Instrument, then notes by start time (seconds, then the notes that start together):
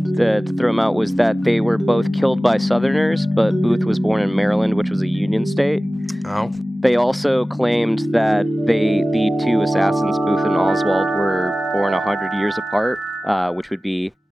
marimba
Already playing: D3 F#3
0.05 F#4
0.26 F#3
0.45 C#4
0.65 B3
0.85 F#3
1.05 C#4
1.23 F#3
1.42 D3
1.62 G3
1.80 G4
1.99 G3
2.18 B3
2.36 A3
2.55 G3
2.74 B3
2.93 G3
3.12 D3
3.31 F#3
3.51 F#4
3.70 F#3
3.90 B3
4.10 A3
4.31 F#3
4.51 B3
4.71 F#3
4.94 D3
5.15 G3
5.38 G4
5.61 G3
5.83 B3
6.06 A3
6.30 G3
6.57 B3
6.83 G3
7.09 D3
7.17 D3
7.28 D3
7.32 D3 A3
7.40 A3
7.45 D3 A3
7.54 D3 A3 D4
7.61 D3 A3 D4
7.70 D3 A3 D4
7.77 D4 E4
7.82 D3 A3 D4
7.89 D3 A3 D4 E4
7.98 D3 A3 D4 E4
8.05 A3 D4 E4 F#4
8.10 D3 F#4
8.15 D3 A3 D4 E4
8.20 A3 D4 E4 F#4
8.27 D3 D4 F#4 A4
8.32 D3 A3 E4
8.36 A3 D4 E4 F#4 A4
8.43 D3 D4 E4 F#4 A4
8.48 A3 F#4 A4
8.52 D3 D4 E4
8.57 A3 D4 F#4 A4 D5
8.63 D3 A3 E4 F#4 D5
8.67 D4 E4 A4
8.72 D3 A3 D4 F#4 A4 D5
8.78 D3 A3 E4 F#4 A4 D5
8.83 D4 D5 E5
8.87 D3 A3 D4 E4 F#4 A4 E5
8.94 D3 E4 F#4 A4 D5 E5
8.98 A3 D4 F#4 A4 D5
9.03 A3 D4 E4 E5
9.07 D3 E4 F#4 A4 D5 E5
9.13 D3 A3 D4 A4 D5 E5 F#5
9.18 E4 F#4 A4 F#5
9.22 D3 A3 D4 F#4 D5 E5
9.26 D4 E4 A4 E5 F#5
9.31 D3 A3 E4 F#4 D5 F#5
9.35 D4 A4 D5 E5
9.39 D3 A3 E4 F#4 A4 F#5 A5
9.44 D4 D5 E5 F#5
9.48 D3 A3 D4 E4 F#4 A4 D5 E5 A5
9.53 D3 A3 F#4 A4 E5 F#5 A5
9.58 D4 E4 A4 D5 F#5 A5
9.63 D3 A3 F#4 D5 E5 F#5
9.67 A3 D4 E4 F#4 A4 E5 A5
9.72 D3 D4 E4 D5 E5 F#5 A5 D6
9.77 A3 F#4 A4 D5 F#5 A5 D6
9.82 D3 D4 E4 F#4 A4 E5 F#5
9.86 A3 D4 E4 D5 E5 A5 D6
9.91 D3 F#4 A4 D5 E5 F#5 A5 D6
9.96 A3 D4 E4 A4 F#5 D6
10.00 D3 A3 F#4 D5 E5 A5 E6
10.04 D4 E4 F#4 A4 E5 F#5 A5 D6
10.09 D3 A3 D5 F#5 E6
10.13 D4 E4 F#4 A4 D5 E5 F#5 A5 D6 E6
10.19 A3 D4 E4 F#4 A4 D5 E5 F#5 A5 D6 E6
10.26 A3 D4 F#4 A4 E5 F#5 A5 D6 E6
10.30 E4 D5 A5 D6
10.35 A3 D4 E4 F#4 A4 D5 E5 F#5 E6 F#6
10.40 A4 E5 F#5 A5 D6 E6 F#6
10.44 D4 E4 F#4 D5 A5 D6
10.48 F#4 A4 E5 F#5 E6 F#6
10.52 D4 E4 D5 F#5 A5 D6 F#6
10.56 F#4 A4 D5 E5 A5 D6 E6
10.61 D4 E4 A4 E5 F#5 E6 F#6
10.66 F#4 D5 E5 F#5 A5 D6 E6 F#6 A6
10.70 E4 A4 F#5 D6
10.74 E4 F#4 D5 E5 A5 E6 F#6 A6
10.78 A4 D5 E5 F#5 A5 D6 E6 F#6 A6
10.82 E4 F#4 A4 D6
10.87 F#4 D5 E5 F#5 A5 E6 F#6 A6
10.92 A4 D5 F#5 A5 D6 F#6 A6
10.96 F#4 A4 E5 F#5 E6 F#6 A6
11.01 D5 E5 A5 D6 E6 F#6
11.05 F#4 A4 D5 F#5 A5 A6
11.09 F#4 E5 F#5 E6 F#6 A6
11.13 A4 D5 E5 A5 E6 F#6 A6
11.19 A4 F#5 A5 E6 F#6
11.23 D5 E5 F#5 A5 A6
11.27 A4 D5 E5 E6 F#6 A6
11.32 A4 F#5 A5 E6 F#6 A6
11.37 D5 E5 F#5 A5 F#6
11.41 E5 F#5 E6 A6
11.45 D5 A5 E6 F#6 A6
11.49 D5 E5 F#5 F#6
11.53 E5 A5 E6 A6
11.58 D5 F#5 A5 E6 F#6 A6
11.63 E5 F#5 F#6 A6
11.67 D5 E5 F#5 A5 E6 F#6
11.71 A5 E6 A6
11.76 E5 F#5 F#6 A6
11.81 E5 F#5 A5 E6 F#6 A6
11.87 E5 F#5 A5 E6 F#6 A6
11.94 F#5 A5 E6 F#6 A6
12.00 F#5 A5 E6 F#6 A6
12.07 F#5 A5 E6 F#6 A6
12.12 A5 E6 F#6 A6
12.16 F#5 A5 E6 F#6 A6
12.23 F#5 F#6 A6
12.27 A5 E6 F#6
12.31 A5 E6 A6
12.37 A5 F#6 A6
12.41 E6 F#6 A6
12.46 A5 E6 F#6 A6
12.53 A5 E6 F#6 A6
12.60 E6 F#6 A6
12.67 E6 F#6 A6
12.73 E6 F#6 A6
12.78 E6 F#6 A6
12.84 F#6 A6
12.89 E6 F#6 A6
12.96 E6 F#6 A6
13.02 E6 F#6 A6
13.07 E6 F#6 A6
13.13 F#6 A6